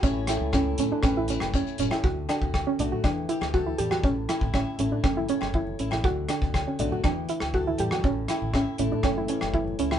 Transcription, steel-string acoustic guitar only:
\new Staff \with { instrumentName = "Steel-string acoustic guitar" } { \time 4/4 \key a \mixolydian \tempo 4 = 120 << { <a cis' e' cis''>4 e'8 cis'8 b'8 e'8 cis''8 cis'8 | r8 fis'4 fis'8 r8 g'8 a'8 g'8 | r8 e'8 e''8 e'4 cis''4 e'8 | r8 fis'8 cis''8 fis'8 r4 a'8 g'8 |
r8 e'8 e''8 e'4 cis''4 e'8 | } \\ { a,8 a2.~ a8 | d4. a8 e4. g8 | a,4. a2~ a8 | d4. a8 e4. g8 |
a,4. a4 e4. | } >> }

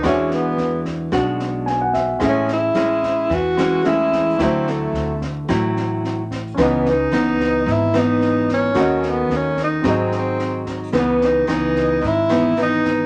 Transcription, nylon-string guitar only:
\new Staff \with { instrumentName = "Nylon-string guitar" } { \time 4/4 \key cis \minor \tempo 4 = 110 << { <gis d' fis'>2 <gis d' fis'>4. r8 | <gis cis' e'>8 r8 <gis cis' e'>4 r8 <gis cis' e'>8 <gis cis' e'>4 | <fis c' e'>4. r8 <fis c' e'>4. r8 | <e b dis'>8 r8 <e b dis'>4. <e b dis'>4. |
<a cis' fis'>4. r8 <fis bis dis'>2 | <e b dis'>4 <e b dis'>4 r8 <e b dis'>8 <e b dis'>4 | } \\ { e2 b,2 | a,2 e2 | d2 a,2 | cis2 gis,2 |
dis2 gis,2 | cis2 gis,2 | } >> }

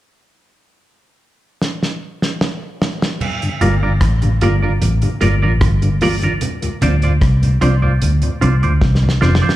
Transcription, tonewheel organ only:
\new Staff \with { instrumentName = "Tonewheel organ" } { \clef bass \time 4/4 \key g \minor \tempo 4 = 75 << { r1 | r8 <g bes f'>8 r8 <g bes f'>8 r8 <g bes f'>8 r8 <g bes f'>8 | r8 <f c' d'>8 r8 <f c' d'>8 r8 <f c' d'>8 r8 <f c' d'>8 | } \\ { r1 | r16 <g, d>16 r16 <g, d>16 r16 <g, d>16 r16 <g, d>16 r16 <g, d>16 r16 <g, d>16 r16 <g, d>16 r16 <g, d>16 | r16 <d, a,>16 r16 <d, a,>16 r16 <d, a,>16 r16 <d, a,>16 r16 <d, a,>16 r16 <d, a,>16 r16 <d, a,>16 r16 <d, a,>16 | } >> }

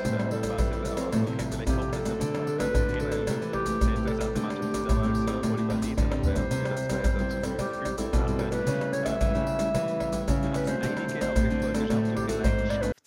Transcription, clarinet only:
\new Staff \with { instrumentName = "Clarinet" } { \time 4/4 \key d \mixolydian \tempo 4 = 111 c''8 a'2 r8 g'8 a'8~ | a'8. b'8. a'4 g'4 a'8 | g'2. r8 b'16 c''16~ | \key c \major c''8. c''4 a'16 g'8. a'4 b'16~ |
b'8 cis''16 e''2~ e''16 r8 b'16 c''16~ | c''8. c''4 a'8. g'16 a'16 c''8 d''16 b'16 | }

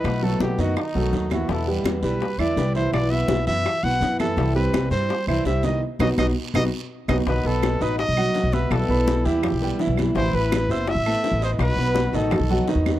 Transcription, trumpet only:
\new Staff \with { instrumentName = "Trumpet" } { \time 4/4 \key b \phrygian \tempo 4 = 166 b'8 a'8 g'8 fis'8 dis'4. fis'8 | a'8 r4 b'4 d''4 c''8 | d''8 e''4 e''4 fis''4 a'8~ | a'8 b'4 c''4 c''8 e''8 dis''8 |
r8 dis''8 dis''8 r8 dis''8 r4 dis''8 | b'8 a'4 b'8 dis''4. b'8 | a'4. g'4. r4 | c''8 b'4 c''8 e''4. c''8 |
b'4. a'4. r4 | }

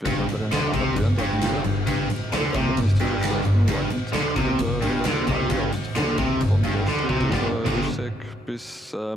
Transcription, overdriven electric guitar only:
\new Staff \with { instrumentName = "Overdriven electric guitar" } { \clef bass \time 4/4 \key g \major \tempo 4 = 132 g,8 r8 d8 c8 g,8 g,4 g,8 | g,8 r8 d8 c8 g,8 g,4 g,8 | g,8 r8 d8 c8 g,8 g,8 d8 c8 | g,8 r8 d8 c8 g,8 g,8 d8 c8 |
<g, d g b d'>16 r8 <g, d g b d'>8 r2 r8. | }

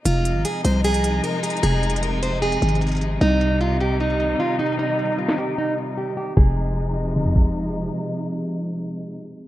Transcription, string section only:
\new Staff \with { instrumentName = "String section" } { \clef bass \time 4/4 \key f \minor \tempo 4 = 152 << { <f aes ees'>1~ | <f aes ees'>1 | <ees g ees'>1~ | <ees g ees'>1 |
<c f aes ees'>1~ | <c f aes ees'>1 | } \\ { c1~ | c1~ | c1~ | c1 |
r1 | r1 | } >> }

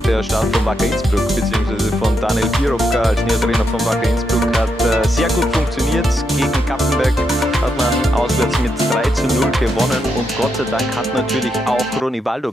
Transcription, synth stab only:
\new Staff \with { instrumentName = "Synth stab" } { \time 4/4 \key d \minor \tempo 4 = 120 <g, bes f' g' d''>16 r8 <g, bes f' g' d''>8. <g, bes f' g' e''>16 r8 <g, bes f' g' d''>8 r16 <g, bes f' g' d''>16 r8. | <bes, bes f' a' d''>16 r8 <bes, bes f' a' d''>8. <bes, bes f' a' f''>16 r8 <bes, bes f' a' d''>8 r16 <bes, bes f' a' d''>16 r8. | <bes, bes f' a' d''>16 r8 <bes, bes f' a' d''>8. <bes, bes f' a' f''>16 r8 <bes, bes f' a' d''>8 r16 <bes, bes f' a' d''>16 r8. | <d c' f' a' d''>16 r8 <d c' f' a' d''>8. <d c' f' a' e''>16 r8 <d c' f' a' d''>8 r16 <d c' f' a' d''>16 r8. |
<d c' f' a' d''>16 r8 <d c' f' a' d''>8. <d c' f' a' e''>16 r8 <d c' f' a' d''>16 <d c' f' a' d''>16 <d c' f' a' e''>8 <d c' f' a' d''>8 r16 | <a, c' g' a' e''>16 r8 <a, c' g' a' e''>8. <a, c' g' a' g''>16 r8 <a, c' g' a' e''>8 r16 <a, c' g' a' e''>16 r8. | }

